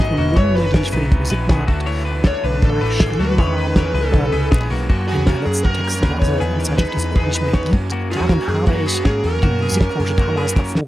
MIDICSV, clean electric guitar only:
0, 0, Header, 1, 2, 480
1, 0, Start_track
1, 0, Tempo, 377596
1, 469, Time_signature, 4, 2, 24, 8
1, 13743, End_track
2, 0, Start_track
2, 0, Title_t, "Clean electric guitar"
2, 0, Program_c, 0, 27
2, 0, Note_on_c, 0, 59, 54
2, 0, Note_on_c, 0, 68, 77
2, 227, Note_off_c, 0, 59, 0
2, 227, Note_off_c, 0, 68, 0
2, 229, Note_on_c, 0, 58, 59
2, 232, Note_on_c, 0, 66, 67
2, 460, Note_on_c, 0, 73, 112
2, 465, Note_off_c, 0, 58, 0
2, 468, Note_off_c, 0, 66, 0
2, 470, Note_on_c, 0, 64, 82
2, 696, Note_off_c, 0, 73, 0
2, 701, Note_on_c, 0, 71, 75
2, 709, Note_off_c, 0, 64, 0
2, 711, Note_on_c, 0, 63, 50
2, 930, Note_off_c, 0, 71, 0
2, 935, Note_on_c, 0, 70, 75
2, 947, Note_on_c, 0, 61, 60
2, 950, Note_off_c, 0, 63, 0
2, 1170, Note_off_c, 0, 70, 0
2, 1175, Note_on_c, 0, 71, 78
2, 1183, Note_on_c, 0, 63, 66
2, 1187, Note_off_c, 0, 61, 0
2, 1631, Note_off_c, 0, 71, 0
2, 1636, Note_off_c, 0, 63, 0
2, 1655, Note_on_c, 0, 71, 76
2, 1667, Note_on_c, 0, 63, 59
2, 1890, Note_off_c, 0, 71, 0
2, 1895, Note_off_c, 0, 63, 0
2, 1895, Note_on_c, 0, 68, 73
2, 1901, Note_on_c, 0, 59, 60
2, 2122, Note_off_c, 0, 59, 0
2, 2127, Note_on_c, 0, 66, 78
2, 2135, Note_on_c, 0, 57, 70
2, 2140, Note_off_c, 0, 68, 0
2, 2369, Note_on_c, 0, 73, 112
2, 2375, Note_off_c, 0, 66, 0
2, 2378, Note_on_c, 0, 64, 94
2, 2380, Note_off_c, 0, 57, 0
2, 2601, Note_off_c, 0, 73, 0
2, 2606, Note_on_c, 0, 71, 77
2, 2612, Note_off_c, 0, 64, 0
2, 2617, Note_on_c, 0, 62, 51
2, 2847, Note_off_c, 0, 62, 0
2, 2849, Note_on_c, 0, 69, 76
2, 2854, Note_off_c, 0, 71, 0
2, 2862, Note_on_c, 0, 62, 63
2, 3091, Note_off_c, 0, 62, 0
2, 3096, Note_off_c, 0, 69, 0
2, 3098, Note_on_c, 0, 71, 78
2, 3106, Note_on_c, 0, 62, 69
2, 3551, Note_off_c, 0, 71, 0
2, 3555, Note_off_c, 0, 62, 0
2, 3572, Note_on_c, 0, 71, 81
2, 3581, Note_on_c, 0, 62, 56
2, 3806, Note_off_c, 0, 62, 0
2, 3811, Note_on_c, 0, 68, 88
2, 3816, Note_off_c, 0, 71, 0
2, 3822, Note_on_c, 0, 62, 62
2, 4050, Note_off_c, 0, 68, 0
2, 4055, Note_on_c, 0, 66, 82
2, 4061, Note_off_c, 0, 62, 0
2, 4069, Note_on_c, 0, 57, 67
2, 4298, Note_off_c, 0, 66, 0
2, 4301, Note_on_c, 0, 73, 114
2, 4305, Note_off_c, 0, 57, 0
2, 4310, Note_on_c, 0, 64, 87
2, 4529, Note_off_c, 0, 73, 0
2, 4534, Note_on_c, 0, 71, 80
2, 4542, Note_off_c, 0, 64, 0
2, 4547, Note_on_c, 0, 63, 50
2, 4777, Note_off_c, 0, 71, 0
2, 4783, Note_off_c, 0, 63, 0
2, 4785, Note_on_c, 0, 70, 71
2, 4792, Note_on_c, 0, 61, 60
2, 5011, Note_off_c, 0, 70, 0
2, 5016, Note_on_c, 0, 71, 79
2, 5018, Note_off_c, 0, 61, 0
2, 5024, Note_on_c, 0, 63, 59
2, 5468, Note_off_c, 0, 71, 0
2, 5472, Note_off_c, 0, 63, 0
2, 5495, Note_on_c, 0, 71, 72
2, 5503, Note_on_c, 0, 63, 59
2, 5730, Note_off_c, 0, 71, 0
2, 5735, Note_on_c, 0, 68, 79
2, 5740, Note_off_c, 0, 63, 0
2, 5742, Note_on_c, 0, 59, 62
2, 5974, Note_off_c, 0, 59, 0
2, 5977, Note_off_c, 0, 68, 0
2, 5979, Note_on_c, 0, 66, 75
2, 5992, Note_on_c, 0, 58, 66
2, 6202, Note_off_c, 0, 66, 0
2, 6211, Note_off_c, 0, 58, 0
2, 6217, Note_on_c, 0, 66, 93
2, 6227, Note_on_c, 0, 58, 75
2, 6458, Note_off_c, 0, 66, 0
2, 6460, Note_on_c, 0, 68, 62
2, 6463, Note_off_c, 0, 58, 0
2, 6472, Note_on_c, 0, 59, 46
2, 6693, Note_off_c, 0, 68, 0
2, 6698, Note_on_c, 0, 70, 71
2, 6705, Note_off_c, 0, 59, 0
2, 6705, Note_on_c, 0, 61, 62
2, 7150, Note_off_c, 0, 70, 0
2, 7154, Note_off_c, 0, 61, 0
2, 7184, Note_on_c, 0, 66, 75
2, 7191, Note_on_c, 0, 58, 57
2, 7418, Note_on_c, 0, 70, 67
2, 7419, Note_off_c, 0, 58, 0
2, 7422, Note_off_c, 0, 66, 0
2, 7424, Note_on_c, 0, 61, 55
2, 7651, Note_off_c, 0, 70, 0
2, 7657, Note_on_c, 0, 71, 62
2, 7662, Note_off_c, 0, 61, 0
2, 7667, Note_on_c, 0, 63, 50
2, 8110, Note_off_c, 0, 71, 0
2, 8115, Note_off_c, 0, 63, 0
2, 8139, Note_on_c, 0, 68, 109
2, 8148, Note_on_c, 0, 59, 83
2, 8376, Note_off_c, 0, 68, 0
2, 8381, Note_on_c, 0, 70, 63
2, 8384, Note_off_c, 0, 59, 0
2, 8396, Note_on_c, 0, 61, 55
2, 8611, Note_off_c, 0, 70, 0
2, 8616, Note_on_c, 0, 71, 78
2, 8628, Note_on_c, 0, 63, 59
2, 8629, Note_off_c, 0, 61, 0
2, 9071, Note_off_c, 0, 71, 0
2, 9077, Note_off_c, 0, 63, 0
2, 9105, Note_on_c, 0, 68, 73
2, 9112, Note_on_c, 0, 59, 54
2, 9336, Note_off_c, 0, 68, 0
2, 9341, Note_on_c, 0, 71, 67
2, 9345, Note_off_c, 0, 59, 0
2, 9350, Note_on_c, 0, 63, 51
2, 9577, Note_off_c, 0, 71, 0
2, 9582, Note_on_c, 0, 73, 64
2, 9587, Note_off_c, 0, 63, 0
2, 9596, Note_on_c, 0, 66, 49
2, 10034, Note_off_c, 0, 73, 0
2, 10042, Note_off_c, 0, 66, 0
2, 10068, Note_on_c, 0, 66, 98
2, 10076, Note_on_c, 0, 58, 81
2, 10301, Note_on_c, 0, 68, 78
2, 10306, Note_off_c, 0, 66, 0
2, 10310, Note_off_c, 0, 58, 0
2, 10311, Note_on_c, 0, 59, 58
2, 10539, Note_off_c, 0, 68, 0
2, 10544, Note_on_c, 0, 70, 78
2, 10548, Note_off_c, 0, 59, 0
2, 10555, Note_on_c, 0, 61, 63
2, 10996, Note_off_c, 0, 70, 0
2, 11002, Note_off_c, 0, 61, 0
2, 11025, Note_on_c, 0, 66, 75
2, 11031, Note_on_c, 0, 58, 55
2, 11266, Note_off_c, 0, 66, 0
2, 11267, Note_on_c, 0, 68, 78
2, 11269, Note_off_c, 0, 58, 0
2, 11278, Note_on_c, 0, 59, 60
2, 11504, Note_off_c, 0, 68, 0
2, 11510, Note_on_c, 0, 70, 63
2, 11512, Note_off_c, 0, 59, 0
2, 11519, Note_on_c, 0, 61, 52
2, 11960, Note_off_c, 0, 70, 0
2, 11965, Note_off_c, 0, 61, 0
2, 11985, Note_on_c, 0, 66, 109
2, 11994, Note_on_c, 0, 58, 84
2, 12226, Note_off_c, 0, 66, 0
2, 12229, Note_on_c, 0, 68, 70
2, 12231, Note_off_c, 0, 58, 0
2, 12243, Note_on_c, 0, 59, 52
2, 12466, Note_off_c, 0, 68, 0
2, 12471, Note_on_c, 0, 70, 72
2, 12475, Note_off_c, 0, 59, 0
2, 12478, Note_on_c, 0, 61, 60
2, 12921, Note_off_c, 0, 70, 0
2, 12925, Note_off_c, 0, 61, 0
2, 12945, Note_on_c, 0, 66, 77
2, 12950, Note_on_c, 0, 58, 67
2, 13183, Note_on_c, 0, 68, 78
2, 13187, Note_off_c, 0, 66, 0
2, 13189, Note_off_c, 0, 58, 0
2, 13194, Note_on_c, 0, 59, 57
2, 13412, Note_off_c, 0, 68, 0
2, 13417, Note_on_c, 0, 70, 68
2, 13428, Note_on_c, 0, 61, 47
2, 13431, Note_off_c, 0, 59, 0
2, 13743, Note_off_c, 0, 61, 0
2, 13743, Note_off_c, 0, 70, 0
2, 13743, End_track
0, 0, End_of_file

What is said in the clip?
Kolumne, die ich für den Musikmarkt mal geschrieben habe. Ähm, einen der letzten Texte, da ist eine Zeitschrift, die es auch nicht mehr gibt. Darin habe ich die Musikbranche damals davor